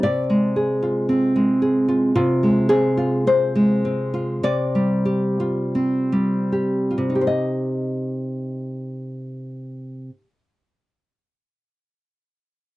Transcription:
0.03 C3 D5
0.30 G#3
0.56 G#4
0.83 F4
1.09 C4
1.36 G#3
1.62 G#4
1.88 F4
2.15 C3 F4
2.43 G#3
2.69 C4 G#4
2.97 F4
3.27 C4 C5
3.56 G#3
3.85 C4
4.14 F4
4.43 C3 D5
4.75 G3
5.05 G4
5.40 F4
5.75 C4
6.12 G3
6.52 G4
6.91 F4
6.98 C3
7.10 D#4
7.15 G4
7.21 C5
7.27 D#5

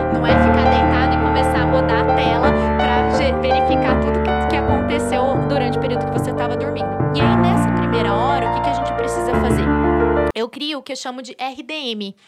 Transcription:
Already playing: D#1 D#2 D#3 C4 G4 C5 G5
0.12 D#3
0.28 D#1 D#2 C5
0.47 A4
0.65 C5 G5
0.83 D#3
1.02 G5
1.20 A4
1.37 C5 G5
1.55 D#3
1.73 C5
1.90 A4
2.08 C5 G5
2.26 D#3
2.43 D2 D5
2.61 A4
2.79 D5 F#5
2.96 A2
3.13 D#2 C5
3.33 G4
3.50 C5 G5
3.69 D#3 C4
3.88 D2 D5
4.07 A4
4.27 D5 F#5
4.48 A2
4.67 G1 G2 D5
4.91 A#4
5.12 D5 G5
5.35 D3
5.56 G5
5.75 A#4
5.95 D5 G5
6.16 D3
6.37 D5
6.57 A#4
6.80 D5 G5
7.00 D3
7.19 A#1 A#2
7.38 F3
7.55 D4
7.73 F4
7.92 A#4
8.11 D5
8.29 F5
8.46 A#5
8.64 F5
8.82 D5
8.98 A#4
9.16 F4
9.33 D2
9.50 D3
9.67 D4
9.84 F4
10.00 A#4
10.16 D5

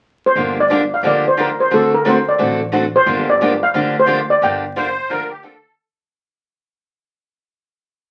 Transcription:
0.26 C5
0.35 G1 D3 F3 A#3 D4 G4
0.60 D5
0.70 D3 F3 A#3 D4 G4
0.94 F5
1.03 D2 D3 F3 A#3 D4 G4
1.07 D5
1.28 C5
1.37 D3 F3 A#3 D4 G4 A#4
1.60 C5
1.71 D2 D3 A3 C4 F#4 A4
1.94 A#4
2.05 D3 A3 C4 F#4 A4 C5
2.29 D5
2.38 A1 D3 A3 C4 F#4 A4
2.72 D3 A3 C4 F#4 A4
2.96 C5
3.06 G1 D3 F3 A#3 D4 G4
3.30 D5
3.41 D3 F3 A#3 D4 G4
3.63 F5
3.74 D2 D3 F3 A#3 D4 G4
4.00 C5
4.06 D3 F3 A#3 D4 G4
4.30 D5
4.42 G1 D3 F3 A#3 D4 G4 G5
4.76 D3 F3 A#3 D4 G4 C5
5.10 D2 D3 F3 A#3 D4 G4 A#4
5.30 G4
5.43 D3 F3 A#3 D4 G4 A4

